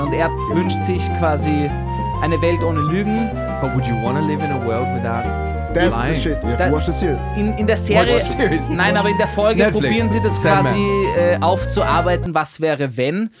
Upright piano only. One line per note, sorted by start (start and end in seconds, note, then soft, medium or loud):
0.06 0.18 E3 medium
0.06 0.18 E4 medium
0.06 0.18 E5 medium
0.21 0.45 G3 medium
0.21 0.45 G4 medium
0.21 0.45 A#4 medium
0.50 0.75 E3 medium
0.50 0.75 E4 medium
0.50 0.75 E5 medium
0.80 0.93 G3 medium
0.80 0.93 G4 medium
0.80 0.93 A#4 medium
0.95 1.07 G3 medium
0.95 1.07 G4 medium
0.95 1.07 A#4 medium
1.10 1.34 F3 medium
1.10 1.34 F4 medium
1.10 1.35 F5 medium
1.39 1.64 G#3 medium
1.39 1.64 G#4 medium
1.39 1.64 C5 medium
1.69 1.93 F3 medium
1.69 1.93 F4 medium
1.69 1.94 F5 medium
1.98 2.11 G#3 medium
1.98 2.11 G#4 medium
1.98 2.11 C5 medium
2.13 2.38 F3 medium
2.13 2.38 F4 medium
2.13 2.38 F5 medium
2.43 2.56 F3 medium
2.43 2.56 F4 medium
2.43 2.56 F5 medium
2.59 2.83 B3 medium
2.59 2.83 B4 medium
2.59 2.83 D5 medium
2.88 3.12 F3 medium
2.88 3.12 F4 medium
2.88 3.12 F5 medium
3.17 3.29 B3 medium
3.17 3.29 B4 medium
3.17 3.30 D5 medium
3.32 3.44 B3 medium
3.32 3.45 B4 medium
3.32 3.45 D5 medium
3.48 3.72 G3 medium
3.48 3.72 G4 medium
3.48 3.72 G5 medium
3.77 4.01 A#3 medium
3.77 4.02 A#4 medium
3.77 4.02 C5 medium
4.06 4.30 G3 medium
4.06 4.30 G4 medium
4.06 4.31 G5 medium
4.36 4.48 A#3 medium
4.36 4.48 A#4 medium
4.36 4.48 C5 medium
4.51 4.75 G3 medium
4.51 4.75 G4 medium
4.51 4.75 G5 medium
4.80 4.92 F#3 medium
4.80 4.93 F#4 medium
4.80 4.93 F#5 medium
4.95 5.19 A#3 medium
4.95 5.20 A#4 medium
4.95 5.20 C#5 medium
5.24 5.49 G3 medium
5.24 5.49 G4 medium
5.24 5.49 G5 medium
5.54 5.66 A#3 medium
5.54 5.66 A#4 medium
5.54 5.67 C#5 medium
5.68 5.81 A#3 medium
5.68 5.81 A#4 medium
5.68 5.81 C#5 medium
5.84 5.96 G3 medium
5.84 5.96 G4 medium
5.84 5.96 G5 medium
6.00 6.11 G#3 medium
6.00 6.12 G#4 medium
6.00 6.12 G#5 medium
6.15 6.39 C4 medium
6.15 6.39 C5 medium
6.15 6.39 D#5 medium
6.44 6.68 G#3 medium
6.44 6.68 G#4 medium
6.44 6.68 G#5 medium
6.73 6.97 C4 medium
6.73 6.97 C5 medium
6.73 6.98 D#5 medium
7.02 7.14 F#3 medium
7.02 7.14 F#4 loud
7.02 7.15 F#5 medium
7.17 7.42 F#3 medium
7.17 7.42 F#4 medium
7.17 7.42 F#5 medium
7.47 7.59 A#3 medium
7.47 7.59 A#4 medium
7.47 7.60 C5 medium
7.62 7.86 A3 medium
7.62 7.87 A4 medium
7.62 7.87 C5 medium
7.92 8.16 F3 medium
7.92 8.16 F4 medium
7.92 8.16 F5 medium
8.21 8.33 F3 medium
8.21 8.34 F4 medium
8.21 8.34 F5 medium
8.36 8.48 F3 medium
8.36 8.48 F4 medium
8.36 8.49 F5 medium
8.50 8.75 G#3 medium
8.50 8.75 G#4 medium
8.50 8.75 A#4 medium
8.81 9.05 F3 medium
8.81 9.05 F4 medium
8.81 9.05 F5 medium
9.11 9.35 G#3 medium
9.11 9.35 G#4 medium
9.11 9.35 A#4 medium
9.40 9.52 F3 medium
9.40 9.52 F4 medium
9.40 9.52 F5 medium
9.55 9.79 F3 medium
9.55 9.79 F4 medium
9.55 9.80 F5 medium
9.84 9.96 G#3 medium
9.84 9.96 G#4 medium
9.84 9.96 C5 medium
9.99 10.23 B3 medium
9.99 10.23 B4 medium
9.99 10.24 D#5 medium
10.28 10.53 G3 medium
10.28 10.53 G4 medium
10.28 10.53 G5 medium
10.59 10.70 G3 medium
10.59 10.71 G4 medium
10.59 10.71 G5 medium
10.73 10.85 G3 medium
10.73 10.85 G4 medium
10.73 10.86 G5 medium
10.88 11.12 A#3 medium
10.88 11.12 A#4 medium
10.88 11.13 C5 medium
11.17 11.41 G3 medium
11.17 11.42 G4 medium
11.17 11.42 G5 medium
11.47 11.71 A#3 medium
11.47 11.71 A#4 medium
11.47 11.71 C5 medium
11.76 11.88 G#3 medium
11.76 11.89 G#4 loud
11.76 11.89 G#5 medium
11.91 12.16 G#3 medium
11.91 12.15 G#4 medium
11.91 12.16 G#5 medium
12.22 12.26 C#4 medium
12.22 12.26 C#5 medium
12.22 12.26 F5 medium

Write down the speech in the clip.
Und er Genau. wünscht sich quasi eine Welt ohne Lügen. But would you want to live in a world without That's lying? the shit. You have to watch the series. In, in der Serie. Watch the series. Nein, aber in der Folge Netflix, probieren sie das Sandman. quasi äh, aufzuarbeiten, was wäre, wenn.